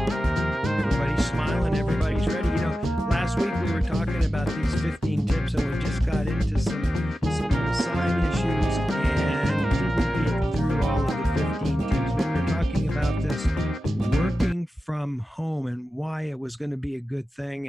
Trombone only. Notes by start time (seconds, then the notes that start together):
Already playing: C3
0.09 C3
0.66 D#3
0.82 A#2
7.24 A#2
7.40 A#2
7.53 A#2
7.97 F2
8.35 C3
8.92 C3
9.46 D#3
9.62 A#2